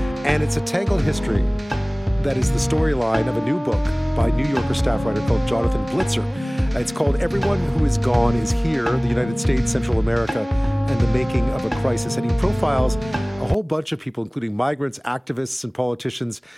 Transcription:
0.00 0.38 C#3 medium
0.00 0.37 G#3 medium
0.00 0.28 C4 medium
0.00 0.37 C4 medium
0.00 0.38 F4 medium
0.16 ride medium
0.28 0.56 G#1 medium
0.28 1.02 A#3 medium
0.28 cross-stick medium
0.28 hi-hat pedal soft
0.28 ride medium
0.86 kick medium
0.86 ride soft
0.99 1.55 G1 loud
0.99 1.44 F3 medium
0.99 1.45 G#3 medium
0.99 1.74 G#3 medium
0.99 1.45 B3 medium
0.99 1.46 D4 medium
0.99 ride medium
1.35 kick medium
1.59 ride medium
1.70 1.99 G1 medium
1.70 2.46 G3 medium
1.70 cross-stick loud
1.70 hi-hat pedal soft
1.70 ride medium
2.07 2.42 A1 medium
2.07 kick medium
2.30 ride medium
2.42 2.70 C2 medium
2.42 2.97 D#3 medium
2.42 2.97 F#3 soft
2.42 2.97 A#3 medium
2.42 2.90 A#3 loud
2.42 2.97 D4 medium
2.42 kick loud
2.42 ride medium
2.78 kick medium
3.02 ride medium
3.14 3.41 A#1 medium
3.14 3.88 D4 loud
3.14 cross-stick loud
3.14 hi-hat pedal soft
3.14 ride medium
3.72 kick medium
3.72 ride medium
3.85 4.40 F1 medium
3.85 4.59 D#4 loud
3.85 ride medium
4.20 4.75 D#3 medium
4.20 4.76 F3 medium
4.20 4.76 A3 medium
4.20 4.76 C4 medium
4.20 kick medium
4.44 ride medium
4.55 4.85 F1 loud
4.55 5.31 C#4 medium
4.55 cross-stick loud
4.55 hi-hat pedal soft
4.55 ride medium
4.79 kick medium
4.92 5.20 A1 medium
4.92 5.94 C#3 medium
4.92 5.95 F3 medium
4.92 5.95 G#3 medium
4.92 5.95 C5 medium
5.16 ride medium
5.28 5.56 A#1 medium
5.28 6.03 C4 loud
5.28 kick loud
5.28 ride medium
5.64 kick medium
5.87 ride medium
6.00 6.27 G#1 medium
6.00 6.34 A#3 medium
6.00 cross-stick medium
6.00 hi-hat pedal soft
6.00 ride medium
6.32 7.37 C#3 medium
6.32 7.38 F3 medium
6.32 6.38 C#4 medium
6.37 7.38 G#3 medium
6.37 6.67 C4 medium
6.37 7.38 C4 medium
6.58 kick medium
6.58 ride soft
6.67 6.75 A3 medium
6.67 ride medium
6.73 10.12 A#3 medium
7.07 kick medium
7.30 7.40 F1 medium
7.30 ride medium
7.41 7.70 F1 medium
7.41 cross-stick loud
7.41 hi-hat pedal soft
7.41 ride medium
7.78 8.06 G#1 medium
7.78 kick medium
8.02 ride medium
8.14 8.42 A#1 loud
8.14 8.42 C#3 medium
8.14 8.42 F3 medium
8.14 8.43 G#3 medium
8.14 8.43 A#3 medium
8.14 kick loud
8.14 ride medium
8.50 kick medium
8.74 ride medium
8.86 9.13 C2 medium
8.86 cross-stick loud
8.86 hi-hat pedal soft
8.86 ride medium
9.10 cross-stick soft
9.20 10.23 C#3 medium
9.20 10.23 F3 medium
9.20 10.24 G#3 medium
9.20 10.24 A#3 medium
9.44 kick loud
9.44 ride soft
9.57 9.85 A#1 medium
9.57 ride medium
9.92 10.20 A#1 medium
9.92 kick medium
10.16 ride medium
10.27 11.02 C#4 medium
10.27 cross-stick loud
10.27 hi-hat pedal medium
10.27 ride medium
10.51 10.61 G#1 medium
10.51 kick medium
10.64 10.91 G#1 medium
10.64 cross-stick soft
10.88 cross-stick soft
10.88 ride medium
10.99 11.27 A#1 loud
10.99 12.01 C#3 medium
10.99 12.02 F3 medium
10.99 12.02 G#3 medium
10.99 11.74 C4 loud
10.99 12.02 C4 medium
10.99 kick loud
10.99 ride medium
11.35 kick medium
11.59 ride medium
11.71 11.99 G#1 medium
11.71 12.44 A#3 medium
11.71 cross-stick medium
11.71 hi-hat pedal soft
11.71 ride medium
12.06 13.10 B2 medium
12.06 12.76 D3 medium
12.06 12.76 F3 medium
12.06 12.77 G#4 medium
12.29 kick loud
12.29 ride medium
12.42 12.98 G1 loud
12.42 13.16 A3 medium
12.42 ride medium
12.77 13.23 D3 medium
12.77 13.23 F3 medium
12.77 13.24 B3 medium
12.77 13.23 G#4 medium
12.77 kick medium
13.02 ride medium
13.13 13.41 G1 medium
13.13 13.54 G3 medium
13.13 cross-stick loud
13.13 hi-hat pedal soft
13.13 ride medium
13.50 13.54 A1 medium
13.50 kick medium

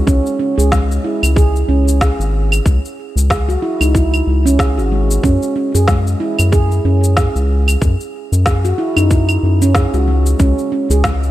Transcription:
0.07 0.21 C#2 loud
0.07 0.38 C#4 loud
0.07 kick loud
0.07 cabasa medium
0.26 cabasa soft
0.39 0.57 C#4 medium
0.58 0.99 C#2 medium
0.58 0.71 G#4 medium
0.58 cabasa medium
0.72 0.90 G#3 medium
0.72 kick loud
0.72 snare loud
0.72 cabasa medium
0.91 cabasa soft
1.04 1.22 E4 medium
1.23 1.64 C#2 medium
1.23 cabasa medium
1.23 claves medium
1.36 1.67 G#4 medium
1.36 kick loud
1.36 cabasa medium
1.56 cabasa soft
1.68 2.12 C#2 medium
1.68 1.86 C#4 medium
1.88 cabasa medium
2.01 2.64 G#4 medium
2.01 kick loud
2.01 snare medium
2.01 cabasa medium
2.19 2.60 G#1 medium
2.19 cabasa soft
2.52 cabasa medium
2.52 claves medium
2.66 2.80 C#2 medium
2.66 kick loud
2.66 cabasa medium
2.85 cabasa soft
3.16 3.57 C#2 medium
3.16 cabasa medium
3.30 3.47 G#4 medium
3.30 kick loud
3.30 snare medium
3.30 cabasa medium
3.49 3.62 F#4 medium
3.49 cabasa soft
3.62 3.79 E4 medium
3.81 4.22 C#2 medium
3.81 3.93 D#4 medium
3.81 cabasa medium
3.81 claves medium
3.95 4.44 E4 medium
3.95 kick loud
3.95 cabasa medium
4.14 cabasa soft
4.14 claves medium
4.27 4.79 C#2 medium
4.46 4.59 C#4 medium
4.46 cabasa medium
4.59 4.76 G#4 medium
4.59 kick loud
4.59 snare medium
4.59 cabasa medium
4.78 5.19 G#1 medium
4.78 4.86 F#4 medium
4.78 cabasa soft
4.92 5.02 G#3 medium
5.11 cabasa medium
5.23 5.38 F#2 loud
5.23 5.54 C#4 medium
5.23 kick loud
5.23 cabasa medium
5.43 cabasa soft
5.56 5.73 C#4 medium
5.75 6.15 F#2 medium
5.75 5.88 G#4 medium
5.75 cabasa medium
5.88 6.06 G#3 medium
5.88 kick loud
5.88 snare medium
5.88 cabasa soft
6.07 cabasa soft
6.20 6.38 E4 medium
6.39 6.80 F#2 medium
6.39 cabasa medium
6.39 claves medium
6.52 6.83 G#4 medium
6.52 kick loud
6.52 cabasa medium
6.72 cabasa soft
6.85 7.29 F#2 medium
6.85 7.03 C#4 medium
7.04 cabasa medium
7.17 7.80 G#4 medium
7.17 kick loud
7.17 snare medium
7.17 cabasa medium
7.35 7.76 C#2 medium
7.35 cabasa soft
7.68 cabasa medium
7.68 claves medium
7.82 7.96 F#2 loud
7.82 kick loud
7.82 cabasa medium
8.00 cabasa soft
8.32 8.73 F#2 medium
8.32 cabasa medium
8.46 8.63 G#4 medium
8.46 kick loud
8.46 snare medium
8.46 cabasa medium
8.65 8.78 F#4 medium
8.65 cabasa soft
8.78 8.95 E4 medium
8.96 9.38 F#2 medium
8.96 9.09 D#4 medium
8.96 cabasa medium
8.96 claves medium
9.11 9.60 E4 medium
9.11 kick medium
9.11 cabasa medium
9.29 cabasa soft
9.29 claves medium
9.43 9.87 F#2 medium
9.62 9.75 C#4 medium
9.62 cabasa medium
9.75 9.92 G#4 medium
9.75 kick loud
9.75 snare medium
9.75 cabasa soft
9.94 10.35 C#2 medium
9.94 10.02 F#4 medium
9.94 cabasa soft
10.08 10.18 G#3 medium
10.26 cabasa medium
10.40 10.54 C#2 loud
10.40 10.71 C#4 loud
10.40 kick medium
10.40 cabasa soft
10.59 cabasa soft
10.72 10.90 C#4 medium
10.90 11.31 C#2 medium
10.90 11.04 G#4 medium
10.90 cabasa medium
11.04 11.22 G#3 medium
11.04 kick loud
11.04 snare medium
11.04 cabasa soft
11.23 cabasa soft

